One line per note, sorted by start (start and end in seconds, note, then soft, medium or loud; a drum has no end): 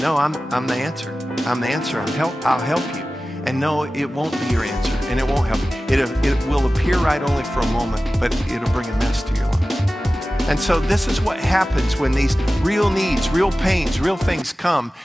0.00 0.32 E3 medium
0.00 1.70 G3 medium
0.00 0.30 D4 medium
0.00 0.32 D4 medium
0.00 0.31 F#4 medium
0.00 0.32 G4 medium
0.00 0.32 B4 medium
0.00 0.33 B4 loud
0.00 0.32 F#5 medium
0.16 closed hi-hat medium
0.32 1.71 A2 medium
0.32 0.40 C4 loud
0.32 2.91 C4 medium
0.32 0.40 E4 medium
0.32 0.41 G4 medium
0.32 1.71 B4 medium
0.32 0.41 B4 loud
0.32 2.91 E5 medium
0.32 closed hi-hat medium
0.48 1.26 C4 medium
0.48 1.27 E4 medium
0.48 1.27 G4 medium
0.48 closed hi-hat medium
0.54 1.28 B4 medium
0.68 snare loud
0.68 closed hi-hat medium
0.86 closed hi-hat medium
1.03 closed hi-hat medium
1.20 closed hi-hat medium
1.28 1.61 C4 medium
1.28 1.62 E4 medium
1.28 1.62 G4 medium
1.28 1.62 B4 medium
1.38 snare loud
1.38 closed hi-hat medium
1.55 closed hi-hat medium
1.63 1.70 C4 medium
1.63 1.70 E4 medium
1.63 1.71 G4 medium
1.63 1.71 B4 medium
1.71 2.92 D3 medium
1.71 4.47 F3 medium
1.71 1.86 C4 medium
1.71 1.87 E4 medium
1.71 1.88 F4 medium
1.71 4.47 A4 medium
1.71 1.88 A4 medium
1.71 closed hi-hat medium
1.81 snare soft
1.81 cabasa soft
1.87 2.39 C4 medium
1.87 2.40 E4 medium
1.87 2.41 F4 medium
1.87 closed hi-hat medium
1.87 cabasa medium
1.92 2.42 A4 loud
2.07 snare loud
2.07 closed hi-hat medium
2.16 snare soft
2.24 snare soft
2.24 closed hi-hat medium
2.24 cabasa medium
2.40 2.55 C4 medium
2.40 2.57 E4 medium
2.40 2.57 F4 medium
2.40 2.58 A4 loud
2.40 closed hi-hat medium
2.50 snare medium
2.57 3.09 C4 medium
2.57 3.09 E4 medium
2.57 3.10 F4 medium
2.57 closed hi-hat medium
2.57 cabasa medium
2.62 3.11 A4 loud
2.76 snare loud
2.76 closed hi-hat medium
2.85 snare soft
2.94 4.48 G2 medium
2.94 4.48 A#3 medium
2.94 4.48 D4 medium
2.94 closed hi-hat medium
2.94 cabasa medium
4.24 snare medium
4.33 4.81 F#4 loud
4.33 snare medium
4.41 snare medium
4.49 4.58 E1 loud
4.49 4.63 G3 medium
4.49 5.87 G3 medium
4.49 4.65 B3 medium
4.49 4.65 D4 medium
4.49 4.66 F#4 loud
4.49 5.87 D5 medium
4.49 5.87 F#5 medium
4.49 kick loud
4.49 closed hi-hat loud
4.49 crash loud
4.59 snare soft
4.59 cabasa soft
4.64 5.85 G3 loud
4.64 5.86 B3 medium
4.64 5.87 D4 medium
4.64 closed hi-hat medium
4.64 cabasa medium
4.70 5.88 F#5 loud
4.76 5.00 E1 medium
4.84 snare loud
4.84 closed hi-hat medium
4.84 closed hi-hat loud
4.93 snare medium
5.02 5.67 G4 loud
5.02 snare soft
5.02 closed hi-hat medium
5.02 cabasa medium
5.11 5.35 E1 medium
5.19 closed hi-hat loud
5.19 closed hi-hat medium
5.28 snare medium
5.36 5.61 E1 loud
5.36 kick loud
5.36 closed hi-hat medium
5.36 cabasa medium
5.54 snare loud
5.54 closed hi-hat medium
5.54 closed hi-hat loud
5.63 5.70 E1 medium
5.63 kick medium
5.63 snare soft
5.63 snare medium
5.71 6.24 E4 loud
5.71 closed hi-hat medium
5.71 cabasa medium
5.87 5.96 A1 loud
5.87 5.95 G3 loud
5.87 5.95 B3 medium
5.87 5.96 C4 medium
5.87 5.96 E4 loud
5.87 7.26 B4 medium
5.87 7.26 G5 medium
5.87 kick loud
5.87 closed hi-hat medium
5.97 snare soft
5.97 cabasa soft
6.03 6.81 G3 medium
6.03 6.82 B3 medium
6.03 6.82 C4 medium
6.03 closed hi-hat medium
6.03 cabasa medium
6.08 6.83 E4 medium
6.15 6.39 A1 medium
6.15 closed hi-hat soft
6.23 6.57 A4 loud
6.23 snare loud
6.23 closed hi-hat medium
6.23 closed hi-hat loud
6.32 snare medium
6.40 closed hi-hat medium
6.40 cabasa medium
6.50 6.74 A1 medium
6.58 6.93 G4 loud
6.58 closed hi-hat loud
6.58 closed hi-hat medium
6.67 cabasa soft
6.75 7.00 A1 loud
6.75 kick loud
6.75 closed hi-hat medium
6.75 cabasa medium
6.83 7.16 G3 medium
6.83 7.16 B3 medium
6.83 7.17 C4 medium
6.83 7.17 E4 medium
6.83 snare soft
6.92 7.26 E4 loud
6.92 snare loud
6.92 closed hi-hat medium
7.01 7.09 A1 medium
7.01 kick medium
7.01 snare soft
7.01 snare medium
7.01 cabasa soft
7.10 closed hi-hat medium
7.10 cabasa medium
7.17 7.25 G3 medium
7.17 7.25 B3 medium
7.17 7.25 C4 medium
7.17 7.26 E4 loud
7.26 7.35 D1 loud
7.26 7.41 F3 medium
7.26 8.47 F3 medium
7.26 7.42 A3 medium
7.26 7.43 C4 medium
7.26 7.43 E4 loud
7.26 7.81 F4 loud
7.26 8.47 E5 medium
7.26 kick loud
7.26 closed hi-hat medium
7.26 closed hi-hat loud
7.36 snare soft
7.36 cabasa soft
7.42 8.46 F3 loud
7.42 8.47 A3 medium
7.42 8.48 C4 medium
7.42 closed hi-hat medium
7.42 cabasa medium
7.47 8.49 E5 loud
7.54 7.78 D1 medium
7.62 snare loud
7.62 closed hi-hat medium
7.70 snare medium
7.79 7.96 E4 medium
7.79 snare soft
7.79 closed hi-hat medium
7.79 cabasa medium
7.88 8.13 D1 medium
7.97 8.29 E4 medium
7.97 closed hi-hat medium
8.06 snare medium
8.14 8.39 D1 loud
8.14 kick loud
8.14 closed hi-hat medium
8.14 cabasa medium
8.31 snare loud
8.31 closed hi-hat medium
8.40 8.48 D1 medium
8.40 kick medium
8.40 snare soft
8.49 8.97 F4 medium
8.49 10.03 A4 medium
8.49 10.03 F5 medium
8.49 closed hi-hat medium
8.49 cabasa medium
8.65 8.74 G1 loud
8.65 8.72 A3 loud
8.65 8.73 A#3 medium
8.65 8.73 D4 medium
8.65 8.74 F4 loud
8.65 kick loud
8.65 closed hi-hat medium
8.75 snare soft
8.75 cabasa soft
8.81 9.58 A3 medium
8.81 9.59 A#3 medium
8.81 9.60 D4 medium
8.81 closed hi-hat medium
8.81 cabasa medium
8.86 9.61 F4 medium
8.92 9.17 G1 medium
8.92 closed hi-hat soft
9.00 snare loud
9.00 closed hi-hat medium
9.09 snare medium
9.09 snare soft
9.18 closed hi-hat medium
9.18 cabasa medium
9.27 9.54 G1 medium
9.35 closed hi-hat medium
9.44 cabasa soft
9.53 9.61 G2 loud
9.53 kick loud
9.53 closed hi-hat medium
9.53 cabasa medium
9.60 9.94 A3 medium
9.60 9.94 A#3 medium
9.60 9.94 D4 medium
9.60 9.95 F4 medium
9.60 snare soft
9.70 snare loud
9.70 closed hi-hat medium
9.79 9.87 G2 medium
9.79 kick medium
9.79 snare soft
9.79 cabasa soft
9.87 10.36 F#4 loud
9.87 closed hi-hat medium
9.87 cabasa medium
9.95 10.02 A3 medium
9.95 10.03 A#3 medium
9.95 10.03 D4 medium
9.95 10.04 F4 loud
10.04 10.13 E1 loud
10.04 10.18 G3 medium
10.04 11.42 G3 medium
10.04 10.20 B3 medium
10.04 10.21 F#4 loud
10.04 11.42 D5 medium
10.04 11.42 F#5 medium
10.04 kick loud
10.04 closed hi-hat medium
10.14 snare soft
10.14 cabasa soft
10.20 11.40 G3 loud
10.20 11.41 B3 medium
10.20 11.42 D4 medium
10.20 closed hi-hat medium
10.20 cabasa medium
10.25 11.43 F#5 loud
10.31 10.55 E1 medium
10.39 snare loud
10.39 closed hi-hat medium
10.48 snare medium
10.48 snare soft
10.57 11.28 G4 loud
10.57 snare soft
10.57 closed hi-hat medium
10.57 cabasa medium
10.66 10.90 E1 medium
10.74 closed hi-hat medium
10.83 snare medium
10.91 11.16 E1 loud
10.91 kick loud
10.91 closed hi-hat medium
10.91 cabasa medium
11.09 snare loud
11.09 closed hi-hat medium
11.18 11.25 E1 medium
11.18 kick medium
11.18 snare soft
11.26 11.77 E4 loud
11.26 closed hi-hat medium
11.26 cabasa medium
11.42 11.51 A1 loud
11.42 11.50 G3 loud
11.42 11.50 B3 medium
11.42 11.51 C4 medium
11.42 11.51 E4 loud
11.42 12.81 B4 medium
11.42 12.81 G5 medium
11.42 kick loud
11.42 closed hi-hat medium
11.42 closed hi-hat loud
11.52 snare soft
11.52 cabasa soft
11.58 12.36 G3 medium
11.58 12.37 B3 medium
11.58 12.37 C4 medium
11.58 closed hi-hat medium
11.58 cabasa medium
11.64 12.38 E4 loud
11.70 11.94 A1 medium
11.70 closed hi-hat soft
11.78 12.14 A4 loud
11.78 snare loud
11.78 closed hi-hat medium
11.87 snare medium
11.87 snare soft
11.95 closed hi-hat medium
11.95 cabasa medium
12.04 12.29 A1 medium
12.13 12.49 G4 loud
12.13 closed hi-hat medium
12.22 cabasa soft
12.30 12.55 A1 loud
12.30 kick loud
12.30 closed hi-hat medium
12.30 cabasa medium
12.38 12.71 G3 medium
12.38 12.71 B3 medium
12.38 12.72 C4 medium
12.38 12.72 E4 medium
12.38 snare soft
12.47 12.82 E4 loud
12.47 snare loud
12.47 closed hi-hat medium
12.47 closed hi-hat loud
12.56 12.64 A1 medium
12.56 kick medium
12.56 snare soft
12.56 cabasa soft
12.64 closed hi-hat medium
12.64 cabasa medium
12.72 12.80 G3 medium
12.72 12.80 B3 medium
12.72 12.80 C4 medium
12.72 12.81 E4 loud
12.81 12.90 D1 loud
12.81 12.95 F3 medium
12.81 14.02 F3 medium
12.81 12.97 A3 medium
12.81 12.98 C4 medium
12.81 12.98 E4 loud
12.81 13.36 F4 loud
12.81 14.02 E5 medium
12.81 kick loud
12.81 closed hi-hat medium
12.81 closed hi-hat loud
12.91 snare soft
12.91 cabasa soft
12.97 14.01 F3 loud
12.97 14.02 A3 medium
12.97 14.03 C4 medium
12.97 closed hi-hat medium
12.97 cabasa medium
13.02 14.04 E5 loud
13.08 13.33 D1 medium
13.16 snare loud
13.16 closed hi-hat medium
13.16 closed hi-hat loud
13.25 snare medium
13.25 snare soft
13.34 13.52 E4 medium
13.34 snare soft
13.34 closed hi-hat medium
13.34 cabasa medium
13.43 13.68 D1 medium
13.51 13.84 E4 medium
13.51 closed hi-hat medium
13.51 closed hi-hat loud
13.61 snare medium
13.69 13.94 D1 loud
13.69 kick loud
13.69 closed hi-hat medium
13.69 cabasa medium
13.85 snare loud
13.85 closed hi-hat medium
13.95 14.03 D1 medium
13.95 kick medium
13.95 snare soft
14.03 14.42 F4 medium
14.03 14.42 A4 medium
14.03 14.42 F5 medium
14.03 closed hi-hat medium
14.03 cabasa medium
14.20 14.29 G1 loud
14.20 14.27 A3 loud
14.20 14.28 A#3 medium
14.20 14.28 D4 medium
14.20 14.29 F4 loud
14.20 kick loud
14.20 closed hi-hat medium
14.20 closed hi-hat loud
14.30 snare soft
14.30 cabasa soft
14.36 14.42 A3 medium
14.36 14.42 A#3 medium
14.36 snare loud
14.36 closed hi-hat medium
14.36 cabasa medium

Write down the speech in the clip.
No, I'm, I'm the answer. I'm the answer. I'm help, I'll help you. And no, it won't be your answer and it won't help you. It, it will appear right only for a moment, but it'll bring a mess to your life. And so, this is what happens when these real needs, real pains, real things come,